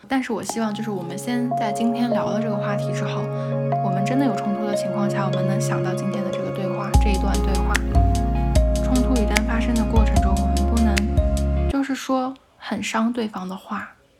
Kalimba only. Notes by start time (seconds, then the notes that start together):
0.49 G#5
1.51 F5
2.11 D#5
3.52 C#5
3.72 F5
4.73 D#5
5.33 C#5
6.14 C5
6.33 C#5
6.94 G#5
7.95 F5
8.56 D#5
9.96 C#5
10.16 F5
11.17 D#5